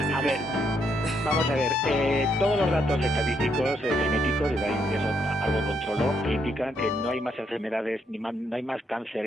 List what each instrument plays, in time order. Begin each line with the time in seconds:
Already playing: double bass G1, upright piano G1 G2 D3 G3 A#3 G4, bandoneon A5
0.27 double bass G1, bandoneon G5
0.35 upright piano F#1
0.41 upright piano G1
0.48 upright piano G#1
0.52 double bass A1, upright piano A1 A2 C#3 G3 A3 E4
0.81 bandoneon E5
1.31 double bass E1, upright piano E1 E2 C#3 G3 A3 E4, violin C#6
1.39 violin B5
1.56 violin A5
1.83 double bass A1, upright piano A1 A2 C#3 G3 A3 E4
1.91 violin G5
2.09 violin G5
2.44 violin F#5
2.59 double bass D2, upright piano D2 D3 F#3 A3 A4
2.89 bandoneon F#5
3.01 bandoneon G5
3.38 double bass A1, upright piano A1 A2 D3 F#3 A3 F#4, bandoneon A#5
3.53 bandoneon A5
3.65 bandoneon F#5
3.83 bandoneon D#5
3.90 double bass D2, upright piano D2 D3 F#3 A3 F#4, bandoneon D5
4.44 bandoneon F#5
4.56 bandoneon G5
4.67 double bass G1, upright piano G1 G2 D3 G3 A#3
4.71 upright piano G4
5.46 double bass D2, upright piano D2 D3 G3 A#3 G4
5.97 double bass G1, upright piano G1 G2 D3 G3 A#3 G4
6.24 double bass D2, upright piano D2 D3 A3 C4 F#4
6.76 double bass G1, upright piano G2 B3 D4 G4, violin D5